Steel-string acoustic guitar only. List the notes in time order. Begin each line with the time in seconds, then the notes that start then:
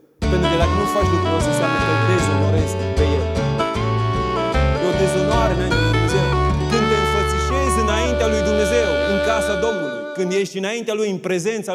0.22 D3 F#3 A3 D4 F#4
0.44 A3 D4 F#4
0.60 D3 F#3 A3 D4 F#4
0.84 A3 D4 F#4
1.00 F#3 A3 D4 F#4
1.22 A3 D4 F#4
1.40 D3 F#3 A3 D4 F#4
1.62 A3 D4 F#4
1.79 A2 E3 G3 A3 C#4 A4
2.01 G3 A3 C#4 A4
2.18 A2 E3 G3 A3 C#4 A4
2.40 G3 A3 C#4 A4
2.57 G3 A3 C#4 A4
2.79 G3 A3 C#4 A4
2.97 A2 E3 G3 A3 C#4 A4
3.18 G3 A3 C#4 A4
3.35 A2 E3 G3 A3 C#4 A4
3.58 G3 A3 C#4 A4
3.74 A2 E3 G3 A3 C#4 A4
3.97 G3 A3 C#4 A4
4.14 G3 A3 C#4 A4
4.36 G3 A3 C#4 A4
4.52 A2 E3 G3 A3 C#4 A4
4.75 G3 A3 C#4 A4
4.91 D3 F#3 A3 D4 F#4
5.13 A3 D4 F#4
5.31 D3 F#3 A3 D4 F#4
5.54 A3 D4 F#4
5.70 F#3 A3 D4 F#4
5.93 A3 D4 F#4
6.10 D3 F#3 A3 D4 F#4
6.33 A3 D4 F#4
6.45 D3
6.50 F#3
6.54 A3 D4
6.60 F#4